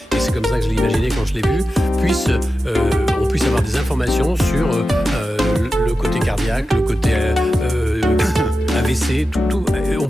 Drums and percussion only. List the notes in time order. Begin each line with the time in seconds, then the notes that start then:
0.12 snare, closed hi-hat
0.28 kick, shaker
0.44 closed hi-hat, shaker
0.61 shaker
0.78 closed hi-hat, shaker
0.94 kick, cross-stick, shaker
1.10 snare, closed hi-hat, shaker
1.27 shaker
1.43 kick, closed hi-hat
1.60 shaker
1.76 kick, closed hi-hat, shaker
1.93 shaker
2.09 closed hi-hat, shaker
2.26 kick, shaker
2.42 closed hi-hat, shaker
2.59 shaker
2.75 closed hi-hat
2.92 kick, shaker
3.07 kick, closed hi-hat, shaker
3.24 shaker
3.41 snare, closed hi-hat, shaker
3.57 kick, cross-stick, shaker
3.74 snare, closed hi-hat, shaker
3.91 shaker
4.07 closed hi-hat
4.23 shaker
4.40 kick, closed hi-hat, shaker
4.56 shaker
4.73 closed hi-hat, shaker
4.89 kick, shaker
5.06 snare, closed hi-hat, shaker
5.23 shaker
5.39 snare, closed hi-hat
5.55 kick, shaker
5.71 closed hi-hat, shaker
5.88 shaker
6.05 closed hi-hat, shaker
6.21 kick, cross-stick, shaker
6.38 snare, closed hi-hat, shaker
6.54 shaker
6.71 kick, closed hi-hat
6.87 shaker
7.04 kick, closed hi-hat, shaker
7.20 shaker
7.36 closed hi-hat, shaker
7.53 kick, shaker
7.70 closed hi-hat, shaker
7.86 shaker
8.03 closed hi-hat
8.19 kick, shaker
8.35 kick, closed hi-hat, high timbale, shaker
8.52 shaker
8.68 snare, closed hi-hat, shaker
8.85 cross-stick, shaker
9.01 snare, closed hi-hat, shaker
9.18 shaker
9.34 closed hi-hat
9.51 shaker
9.67 kick, closed hi-hat, shaker
9.84 shaker
10.00 closed hi-hat, shaker